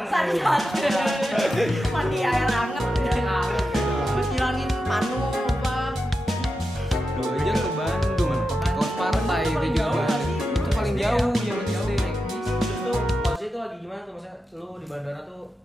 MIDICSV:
0, 0, Header, 1, 5, 480
1, 0, Start_track
1, 0, Tempo, 634249
1, 1396, Time_signature, 4, 2, 24, 8
1, 10108, End_track
2, 0, Start_track
2, 0, Title_t, "Flugelhorn"
2, 0, Program_c, 0, 56
2, 1641, Note_on_c, 0, 66, 81
2, 2088, Note_off_c, 0, 66, 0
2, 2108, Note_on_c, 0, 70, 100
2, 2829, Note_on_c, 0, 68, 102
2, 2841, Note_off_c, 0, 70, 0
2, 3266, Note_on_c, 0, 65, 53
2, 3277, Note_off_c, 0, 68, 0
2, 3313, Note_on_c, 0, 66, 87
2, 3324, Note_off_c, 0, 65, 0
2, 4274, Note_off_c, 0, 66, 0
2, 5482, Note_on_c, 0, 69, 82
2, 5954, Note_on_c, 0, 73, 96
2, 5965, Note_off_c, 0, 69, 0
2, 6196, Note_on_c, 0, 72, 98
2, 6207, Note_off_c, 0, 73, 0
2, 6435, Note_on_c, 0, 69, 83
2, 6447, Note_off_c, 0, 72, 0
2, 6912, Note_on_c, 0, 68, 83
2, 6924, Note_off_c, 0, 69, 0
2, 7152, Note_on_c, 0, 70, 96
2, 7163, Note_off_c, 0, 68, 0
2, 8113, Note_off_c, 0, 70, 0
2, 9316, Note_on_c, 0, 66, 82
2, 9793, Note_on_c, 0, 70, 101
2, 9805, Note_off_c, 0, 66, 0
2, 10108, Note_off_c, 0, 70, 0
2, 10108, End_track
3, 0, Start_track
3, 0, Title_t, "Grand piano"
3, 0, Program_c, 1, 0
3, 1389, Note_on_c, 1, 59, 74
3, 1393, Note_on_c, 1, 63, 75
3, 1396, Note_on_c, 1, 66, 74
3, 1399, Note_on_c, 1, 70, 89
3, 1554, Control_c, 1, 64, 127
3, 1651, Note_off_c, 1, 59, 0
3, 1653, Note_off_c, 1, 63, 0
3, 1654, Note_off_c, 1, 66, 0
3, 1656, Note_off_c, 1, 70, 0
3, 1750, Note_on_c, 1, 59, 67
3, 1751, Note_on_c, 1, 63, 60
3, 1755, Note_on_c, 1, 66, 65
3, 1759, Note_on_c, 1, 70, 74
3, 2011, Note_off_c, 1, 59, 0
3, 2012, Note_off_c, 1, 63, 0
3, 2013, Note_off_c, 1, 66, 0
3, 2015, Note_off_c, 1, 70, 0
3, 2109, Note_on_c, 1, 59, 68
3, 2113, Note_on_c, 1, 63, 62
3, 2113, Note_on_c, 1, 66, 64
3, 2118, Note_on_c, 1, 68, 68
3, 2715, Note_off_c, 1, 59, 0
3, 2717, Note_off_c, 1, 63, 0
3, 2717, Note_off_c, 1, 66, 0
3, 2719, Note_off_c, 1, 68, 0
3, 2830, Note_on_c, 1, 59, 66
3, 2837, Note_on_c, 1, 62, 60
3, 2838, Note_on_c, 1, 65, 61
3, 2841, Note_on_c, 1, 68, 77
3, 2846, Control_c, 1, 64, 0
3, 2929, Note_off_c, 1, 59, 0
3, 2932, Note_off_c, 1, 62, 0
3, 2933, Note_off_c, 1, 65, 0
3, 2934, Note_off_c, 1, 68, 0
3, 2950, Note_on_c, 1, 59, 65
3, 2956, Note_on_c, 1, 62, 64
3, 2957, Note_on_c, 1, 65, 61
3, 2960, Note_on_c, 1, 70, 73
3, 2981, Control_c, 1, 64, 127
3, 3211, Note_off_c, 1, 59, 0
3, 3214, Note_off_c, 1, 62, 0
3, 3214, Note_off_c, 1, 65, 0
3, 3216, Note_off_c, 1, 70, 0
3, 3308, Note_on_c, 1, 58, 73
3, 3310, Note_on_c, 1, 61, 64
3, 3312, Note_on_c, 1, 77, 60
3, 3314, Note_on_c, 1, 68, 82
3, 3324, Control_c, 1, 64, 0
3, 3440, Control_c, 1, 64, 127
3, 3570, Note_off_c, 1, 58, 0
3, 3571, Note_off_c, 1, 61, 0
3, 3572, Note_off_c, 1, 77, 0
3, 3573, Note_off_c, 1, 68, 0
3, 3675, Note_on_c, 1, 58, 66
3, 3677, Note_on_c, 1, 61, 64
3, 3681, Note_on_c, 1, 77, 61
3, 3683, Note_on_c, 1, 68, 83
3, 3933, Note_off_c, 1, 58, 0
3, 3934, Note_off_c, 1, 61, 0
3, 3936, Note_off_c, 1, 77, 0
3, 3937, Note_off_c, 1, 68, 0
3, 4031, Note_on_c, 1, 58, 80
3, 4037, Note_on_c, 1, 61, 73
3, 4037, Note_on_c, 1, 77, 72
3, 4041, Note_on_c, 1, 68, 85
3, 4513, Note_on_c, 1, 78, 63
3, 4625, Note_off_c, 1, 78, 0
3, 4634, Note_on_c, 1, 80, 59
3, 4636, Note_off_c, 1, 58, 0
3, 4638, Note_off_c, 1, 61, 0
3, 4639, Note_off_c, 1, 77, 0
3, 4641, Note_off_c, 1, 68, 0
3, 4746, Note_off_c, 1, 80, 0
3, 4751, Note_on_c, 1, 75, 53
3, 4751, Note_on_c, 1, 82, 61
3, 4864, Note_off_c, 1, 82, 0
3, 4867, Note_off_c, 1, 75, 0
3, 4873, Note_on_c, 1, 78, 59
3, 4874, Note_on_c, 1, 77, 65
3, 4879, Note_on_c, 1, 73, 57
3, 5101, Note_off_c, 1, 73, 0
3, 5102, Note_off_c, 1, 77, 0
3, 5112, Note_on_c, 1, 73, 56
3, 5119, Note_on_c, 1, 70, 46
3, 5209, Note_off_c, 1, 78, 0
3, 5230, Note_on_c, 1, 60, 86
3, 5232, Note_on_c, 1, 63, 77
3, 5236, Note_on_c, 1, 66, 76
3, 5239, Note_on_c, 1, 69, 85
3, 5245, Control_c, 1, 64, 0
3, 5341, Note_off_c, 1, 73, 0
3, 5345, Note_off_c, 1, 70, 0
3, 5387, Control_c, 1, 64, 127
3, 5491, Note_off_c, 1, 60, 0
3, 5492, Note_off_c, 1, 63, 0
3, 5493, Note_off_c, 1, 66, 0
3, 5495, Note_off_c, 1, 69, 0
3, 5592, Note_on_c, 1, 60, 68
3, 5595, Note_on_c, 1, 63, 61
3, 5597, Note_on_c, 1, 66, 65
3, 5600, Note_on_c, 1, 69, 82
3, 5852, Note_off_c, 1, 60, 0
3, 5853, Note_off_c, 1, 63, 0
3, 5854, Note_off_c, 1, 66, 0
3, 5856, Note_off_c, 1, 69, 0
3, 5951, Note_on_c, 1, 48, 64
3, 5952, Note_on_c, 1, 63, 65
3, 5957, Note_on_c, 1, 66, 60
3, 5959, Note_on_c, 1, 69, 75
3, 6555, Note_off_c, 1, 48, 0
3, 6556, Note_off_c, 1, 63, 0
3, 6558, Note_off_c, 1, 66, 0
3, 6559, Note_off_c, 1, 69, 0
3, 6786, Note_on_c, 1, 60, 65
3, 6787, Note_on_c, 1, 63, 62
3, 6792, Note_on_c, 1, 66, 59
3, 6795, Note_on_c, 1, 69, 77
3, 6907, Note_on_c, 1, 61, 62
3, 6909, Note_on_c, 1, 65, 57
3, 6910, Note_off_c, 1, 60, 0
3, 6911, Note_off_c, 1, 63, 0
3, 6913, Note_off_c, 1, 66, 0
3, 6914, Note_on_c, 1, 68, 57
3, 6915, Note_off_c, 1, 69, 0
3, 6916, Note_on_c, 1, 70, 74
3, 6923, Control_c, 1, 64, 0
3, 7071, Control_c, 1, 64, 127
3, 7390, Note_off_c, 1, 61, 0
3, 7392, Note_off_c, 1, 65, 0
3, 7394, Note_off_c, 1, 68, 0
3, 7395, Note_off_c, 1, 70, 0
3, 7508, Note_on_c, 1, 61, 67
3, 7509, Note_on_c, 1, 65, 68
3, 7514, Note_on_c, 1, 68, 62
3, 7516, Note_on_c, 1, 70, 74
3, 7769, Note_off_c, 1, 61, 0
3, 7770, Note_off_c, 1, 65, 0
3, 7772, Note_off_c, 1, 68, 0
3, 7773, Note_off_c, 1, 70, 0
3, 7865, Note_on_c, 1, 61, 82
3, 7868, Note_on_c, 1, 65, 73
3, 7871, Note_on_c, 1, 68, 69
3, 7875, Note_on_c, 1, 73, 86
3, 8472, Note_off_c, 1, 61, 0
3, 8473, Note_off_c, 1, 65, 0
3, 8475, Note_off_c, 1, 68, 0
3, 8477, Note_off_c, 1, 73, 0
3, 8703, Note_on_c, 1, 61, 79
3, 8704, Note_on_c, 1, 65, 67
3, 8706, Note_on_c, 1, 68, 76
3, 8708, Note_on_c, 1, 70, 78
3, 8966, Note_off_c, 1, 61, 0
3, 8967, Note_off_c, 1, 65, 0
3, 8968, Note_off_c, 1, 68, 0
3, 8969, Note_off_c, 1, 70, 0
3, 9063, Note_on_c, 1, 59, 75
3, 9066, Note_on_c, 1, 63, 80
3, 9067, Note_on_c, 1, 66, 75
3, 9072, Note_on_c, 1, 70, 95
3, 9082, Control_c, 1, 64, 0
3, 9219, Control_c, 1, 64, 127
3, 9326, Note_off_c, 1, 59, 0
3, 9328, Note_off_c, 1, 63, 0
3, 9328, Note_off_c, 1, 66, 0
3, 9331, Note_off_c, 1, 70, 0
3, 9424, Note_on_c, 1, 59, 67
3, 9424, Note_on_c, 1, 63, 60
3, 9428, Note_on_c, 1, 66, 58
3, 9434, Note_on_c, 1, 71, 74
3, 9686, Note_off_c, 1, 59, 0
3, 9687, Note_off_c, 1, 63, 0
3, 9688, Note_off_c, 1, 66, 0
3, 9691, Note_off_c, 1, 71, 0
3, 9785, Note_on_c, 1, 59, 67
3, 9789, Note_on_c, 1, 63, 55
3, 9794, Note_on_c, 1, 66, 62
3, 9795, Note_on_c, 1, 68, 72
3, 10108, Note_off_c, 1, 59, 0
3, 10108, Note_off_c, 1, 63, 0
3, 10108, Note_off_c, 1, 66, 0
3, 10108, Note_off_c, 1, 68, 0
3, 10108, End_track
4, 0, Start_track
4, 0, Title_t, "Fingered electric bass"
4, 0, Program_c, 2, 33
4, 1398, Note_on_c, 2, 32, 74
4, 1587, Note_off_c, 2, 32, 0
4, 1758, Note_on_c, 2, 32, 79
4, 1947, Note_off_c, 2, 32, 0
4, 2118, Note_on_c, 2, 35, 79
4, 2307, Note_off_c, 2, 35, 0
4, 2358, Note_on_c, 2, 37, 92
4, 2596, Note_off_c, 2, 37, 0
4, 2596, Note_on_c, 2, 35, 79
4, 2785, Note_off_c, 2, 35, 0
4, 2836, Note_on_c, 2, 37, 98
4, 3025, Note_off_c, 2, 37, 0
4, 3075, Note_on_c, 2, 31, 78
4, 3265, Note_off_c, 2, 31, 0
4, 3317, Note_on_c, 2, 30, 90
4, 3506, Note_off_c, 2, 30, 0
4, 3678, Note_on_c, 2, 42, 75
4, 3772, Note_off_c, 2, 42, 0
4, 3911, Note_on_c, 2, 35, 84
4, 4008, Note_off_c, 2, 35, 0
4, 4155, Note_on_c, 2, 37, 81
4, 4274, Note_off_c, 2, 37, 0
4, 4274, Note_on_c, 2, 34, 87
4, 4464, Note_off_c, 2, 34, 0
4, 4505, Note_on_c, 2, 30, 87
4, 4699, Note_off_c, 2, 30, 0
4, 4749, Note_on_c, 2, 42, 93
4, 4846, Note_off_c, 2, 42, 0
4, 4990, Note_on_c, 2, 41, 80
4, 5087, Note_off_c, 2, 41, 0
4, 5108, Note_on_c, 2, 30, 99
4, 5206, Note_off_c, 2, 30, 0
4, 5233, Note_on_c, 2, 29, 85
4, 5424, Note_off_c, 2, 29, 0
4, 5588, Note_on_c, 2, 29, 90
4, 5781, Note_off_c, 2, 29, 0
4, 5950, Note_on_c, 2, 30, 80
4, 6142, Note_off_c, 2, 30, 0
4, 6194, Note_on_c, 2, 33, 95
4, 6384, Note_off_c, 2, 33, 0
4, 6428, Note_on_c, 2, 30, 87
4, 6621, Note_off_c, 2, 30, 0
4, 6911, Note_on_c, 2, 34, 84
4, 7102, Note_off_c, 2, 34, 0
4, 7145, Note_on_c, 2, 34, 83
4, 7339, Note_off_c, 2, 34, 0
4, 7508, Note_on_c, 2, 46, 87
4, 7605, Note_off_c, 2, 46, 0
4, 7749, Note_on_c, 2, 39, 90
4, 7846, Note_off_c, 2, 39, 0
4, 7991, Note_on_c, 2, 41, 66
4, 8087, Note_off_c, 2, 41, 0
4, 8112, Note_on_c, 2, 37, 96
4, 8302, Note_off_c, 2, 37, 0
4, 8347, Note_on_c, 2, 34, 91
4, 8539, Note_off_c, 2, 34, 0
4, 8588, Note_on_c, 2, 46, 88
4, 8685, Note_off_c, 2, 46, 0
4, 8830, Note_on_c, 2, 44, 79
4, 8926, Note_off_c, 2, 44, 0
4, 8953, Note_on_c, 2, 33, 93
4, 9070, Note_off_c, 2, 33, 0
4, 9070, Note_on_c, 2, 32, 78
4, 9261, Note_off_c, 2, 32, 0
4, 9434, Note_on_c, 2, 32, 85
4, 9623, Note_off_c, 2, 32, 0
4, 9791, Note_on_c, 2, 35, 84
4, 9981, Note_off_c, 2, 35, 0
4, 10030, Note_on_c, 2, 37, 82
4, 10108, Note_off_c, 2, 37, 0
4, 10108, End_track
5, 0, Start_track
5, 0, Title_t, "Drums"
5, 439, Note_on_c, 9, 38, 52
5, 515, Note_off_c, 9, 38, 0
5, 560, Note_on_c, 9, 38, 64
5, 636, Note_off_c, 9, 38, 0
5, 677, Note_on_c, 9, 38, 73
5, 753, Note_off_c, 9, 38, 0
5, 802, Note_on_c, 9, 38, 74
5, 877, Note_off_c, 9, 38, 0
5, 921, Note_on_c, 9, 38, 59
5, 996, Note_off_c, 9, 38, 0
5, 1042, Note_on_c, 9, 38, 80
5, 1118, Note_off_c, 9, 38, 0
5, 1159, Note_on_c, 9, 45, 84
5, 1234, Note_off_c, 9, 45, 0
5, 1278, Note_on_c, 9, 45, 92
5, 1354, Note_off_c, 9, 45, 0
5, 1399, Note_on_c, 9, 36, 108
5, 1402, Note_on_c, 9, 42, 92
5, 1474, Note_off_c, 9, 36, 0
5, 1478, Note_off_c, 9, 42, 0
5, 1524, Note_on_c, 9, 42, 30
5, 1600, Note_off_c, 9, 42, 0
5, 1639, Note_on_c, 9, 42, 64
5, 1715, Note_off_c, 9, 42, 0
5, 1759, Note_on_c, 9, 42, 46
5, 1762, Note_on_c, 9, 38, 33
5, 1835, Note_off_c, 9, 42, 0
5, 1837, Note_off_c, 9, 38, 0
5, 1879, Note_on_c, 9, 42, 68
5, 1882, Note_on_c, 9, 38, 99
5, 1955, Note_off_c, 9, 42, 0
5, 1958, Note_off_c, 9, 38, 0
5, 2119, Note_on_c, 9, 42, 62
5, 2195, Note_off_c, 9, 42, 0
5, 2238, Note_on_c, 9, 36, 80
5, 2241, Note_on_c, 9, 42, 40
5, 2314, Note_off_c, 9, 36, 0
5, 2316, Note_off_c, 9, 42, 0
5, 2358, Note_on_c, 9, 36, 75
5, 2359, Note_on_c, 9, 42, 78
5, 2434, Note_off_c, 9, 36, 0
5, 2435, Note_off_c, 9, 42, 0
5, 2593, Note_on_c, 9, 42, 72
5, 2668, Note_off_c, 9, 42, 0
5, 2717, Note_on_c, 9, 36, 82
5, 2717, Note_on_c, 9, 42, 49
5, 2792, Note_off_c, 9, 36, 0
5, 2793, Note_off_c, 9, 42, 0
5, 2834, Note_on_c, 9, 38, 94
5, 2834, Note_on_c, 9, 42, 64
5, 2909, Note_off_c, 9, 42, 0
5, 2910, Note_off_c, 9, 38, 0
5, 3078, Note_on_c, 9, 42, 67
5, 3154, Note_off_c, 9, 42, 0
5, 3198, Note_on_c, 9, 42, 51
5, 3200, Note_on_c, 9, 38, 32
5, 3273, Note_off_c, 9, 42, 0
5, 3276, Note_off_c, 9, 38, 0
5, 3313, Note_on_c, 9, 42, 84
5, 3315, Note_on_c, 9, 36, 113
5, 3389, Note_off_c, 9, 42, 0
5, 3391, Note_off_c, 9, 36, 0
5, 3436, Note_on_c, 9, 42, 32
5, 3512, Note_off_c, 9, 42, 0
5, 3552, Note_on_c, 9, 42, 63
5, 3555, Note_on_c, 9, 36, 89
5, 3628, Note_off_c, 9, 42, 0
5, 3631, Note_off_c, 9, 36, 0
5, 3672, Note_on_c, 9, 42, 40
5, 3747, Note_off_c, 9, 42, 0
5, 3795, Note_on_c, 9, 42, 75
5, 3798, Note_on_c, 9, 38, 102
5, 3870, Note_off_c, 9, 42, 0
5, 3873, Note_off_c, 9, 38, 0
5, 4032, Note_on_c, 9, 42, 66
5, 4108, Note_off_c, 9, 42, 0
5, 4152, Note_on_c, 9, 42, 42
5, 4154, Note_on_c, 9, 36, 78
5, 4228, Note_off_c, 9, 42, 0
5, 4230, Note_off_c, 9, 36, 0
5, 4273, Note_on_c, 9, 42, 86
5, 4274, Note_on_c, 9, 36, 81
5, 4349, Note_off_c, 9, 42, 0
5, 4350, Note_off_c, 9, 36, 0
5, 4508, Note_on_c, 9, 42, 65
5, 4584, Note_off_c, 9, 42, 0
5, 4635, Note_on_c, 9, 36, 82
5, 4635, Note_on_c, 9, 42, 52
5, 4711, Note_off_c, 9, 36, 0
5, 4711, Note_off_c, 9, 42, 0
5, 4752, Note_on_c, 9, 38, 84
5, 4752, Note_on_c, 9, 42, 73
5, 4828, Note_off_c, 9, 38, 0
5, 4828, Note_off_c, 9, 42, 0
5, 4874, Note_on_c, 9, 36, 87
5, 4879, Note_on_c, 9, 42, 33
5, 4950, Note_off_c, 9, 36, 0
5, 4954, Note_off_c, 9, 42, 0
5, 4995, Note_on_c, 9, 46, 63
5, 4997, Note_on_c, 9, 38, 32
5, 5071, Note_off_c, 9, 46, 0
5, 5072, Note_off_c, 9, 38, 0
5, 5112, Note_on_c, 9, 42, 52
5, 5187, Note_off_c, 9, 42, 0
5, 5230, Note_on_c, 9, 42, 91
5, 5233, Note_on_c, 9, 36, 102
5, 5305, Note_off_c, 9, 42, 0
5, 5308, Note_off_c, 9, 36, 0
5, 5355, Note_on_c, 9, 42, 31
5, 5430, Note_off_c, 9, 42, 0
5, 5471, Note_on_c, 9, 42, 69
5, 5547, Note_off_c, 9, 42, 0
5, 5590, Note_on_c, 9, 42, 45
5, 5666, Note_off_c, 9, 42, 0
5, 5713, Note_on_c, 9, 42, 72
5, 5716, Note_on_c, 9, 38, 94
5, 5789, Note_off_c, 9, 42, 0
5, 5792, Note_off_c, 9, 38, 0
5, 5840, Note_on_c, 9, 42, 34
5, 5916, Note_off_c, 9, 42, 0
5, 5956, Note_on_c, 9, 42, 64
5, 6032, Note_off_c, 9, 42, 0
5, 6074, Note_on_c, 9, 36, 78
5, 6075, Note_on_c, 9, 42, 39
5, 6150, Note_off_c, 9, 36, 0
5, 6151, Note_off_c, 9, 42, 0
5, 6194, Note_on_c, 9, 36, 82
5, 6194, Note_on_c, 9, 42, 75
5, 6269, Note_off_c, 9, 36, 0
5, 6270, Note_off_c, 9, 42, 0
5, 6312, Note_on_c, 9, 42, 31
5, 6388, Note_off_c, 9, 42, 0
5, 6426, Note_on_c, 9, 42, 72
5, 6502, Note_off_c, 9, 42, 0
5, 6550, Note_on_c, 9, 42, 54
5, 6551, Note_on_c, 9, 36, 86
5, 6626, Note_off_c, 9, 42, 0
5, 6627, Note_off_c, 9, 36, 0
5, 6669, Note_on_c, 9, 38, 82
5, 6669, Note_on_c, 9, 42, 68
5, 6744, Note_off_c, 9, 38, 0
5, 6744, Note_off_c, 9, 42, 0
5, 6793, Note_on_c, 9, 42, 35
5, 6869, Note_off_c, 9, 42, 0
5, 6908, Note_on_c, 9, 46, 67
5, 6910, Note_on_c, 9, 38, 35
5, 6911, Note_on_c, 9, 36, 102
5, 6984, Note_off_c, 9, 46, 0
5, 6986, Note_off_c, 9, 38, 0
5, 6987, Note_off_c, 9, 36, 0
5, 7030, Note_on_c, 9, 42, 48
5, 7106, Note_off_c, 9, 42, 0
5, 7150, Note_on_c, 9, 42, 88
5, 7226, Note_off_c, 9, 42, 0
5, 7389, Note_on_c, 9, 42, 71
5, 7391, Note_on_c, 9, 36, 90
5, 7464, Note_off_c, 9, 42, 0
5, 7467, Note_off_c, 9, 36, 0
5, 7510, Note_on_c, 9, 42, 42
5, 7586, Note_off_c, 9, 42, 0
5, 7631, Note_on_c, 9, 42, 71
5, 7634, Note_on_c, 9, 38, 99
5, 7707, Note_off_c, 9, 42, 0
5, 7710, Note_off_c, 9, 38, 0
5, 7753, Note_on_c, 9, 42, 33
5, 7829, Note_off_c, 9, 42, 0
5, 7868, Note_on_c, 9, 42, 66
5, 7944, Note_off_c, 9, 42, 0
5, 7990, Note_on_c, 9, 36, 85
5, 7991, Note_on_c, 9, 42, 42
5, 8066, Note_off_c, 9, 36, 0
5, 8066, Note_off_c, 9, 42, 0
5, 8109, Note_on_c, 9, 42, 82
5, 8110, Note_on_c, 9, 36, 87
5, 8184, Note_off_c, 9, 42, 0
5, 8186, Note_off_c, 9, 36, 0
5, 8230, Note_on_c, 9, 42, 29
5, 8305, Note_off_c, 9, 42, 0
5, 8343, Note_on_c, 9, 42, 71
5, 8419, Note_off_c, 9, 42, 0
5, 8466, Note_on_c, 9, 42, 50
5, 8470, Note_on_c, 9, 36, 79
5, 8542, Note_off_c, 9, 42, 0
5, 8545, Note_off_c, 9, 36, 0
5, 8588, Note_on_c, 9, 42, 69
5, 8589, Note_on_c, 9, 38, 98
5, 8664, Note_off_c, 9, 38, 0
5, 8664, Note_off_c, 9, 42, 0
5, 8716, Note_on_c, 9, 42, 30
5, 8791, Note_off_c, 9, 42, 0
5, 8828, Note_on_c, 9, 46, 65
5, 8830, Note_on_c, 9, 38, 35
5, 8904, Note_off_c, 9, 46, 0
5, 8905, Note_off_c, 9, 38, 0
5, 8946, Note_on_c, 9, 42, 52
5, 9022, Note_off_c, 9, 42, 0
5, 9067, Note_on_c, 9, 42, 85
5, 9068, Note_on_c, 9, 36, 108
5, 9143, Note_off_c, 9, 42, 0
5, 9144, Note_off_c, 9, 36, 0
5, 9190, Note_on_c, 9, 42, 34
5, 9266, Note_off_c, 9, 42, 0
5, 9303, Note_on_c, 9, 42, 66
5, 9379, Note_off_c, 9, 42, 0
5, 9425, Note_on_c, 9, 42, 45
5, 9427, Note_on_c, 9, 38, 30
5, 9501, Note_off_c, 9, 42, 0
5, 9503, Note_off_c, 9, 38, 0
5, 9544, Note_on_c, 9, 42, 69
5, 9547, Note_on_c, 9, 38, 99
5, 9620, Note_off_c, 9, 42, 0
5, 9623, Note_off_c, 9, 38, 0
5, 9785, Note_on_c, 9, 42, 66
5, 9861, Note_off_c, 9, 42, 0
5, 9905, Note_on_c, 9, 42, 46
5, 9909, Note_on_c, 9, 36, 77
5, 9981, Note_off_c, 9, 42, 0
5, 9985, Note_off_c, 9, 36, 0
5, 10024, Note_on_c, 9, 42, 73
5, 10029, Note_on_c, 9, 36, 85
5, 10100, Note_off_c, 9, 42, 0
5, 10105, Note_off_c, 9, 36, 0
5, 10108, End_track
0, 0, End_of_file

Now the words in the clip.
Sariat. Mandi air anget. Mandi air jelas. Buat hilangin panu apa? Gue aja ke- ke Bandung pakai Bandung- kaos partai itu paling juga banyak. sih? Dulu Itu SD paling ya, jauh zaman jauh SD. Naik bis gitu. Terus tuh posisi tuh lagi gimana tuh maksudnya lu di bandara tuh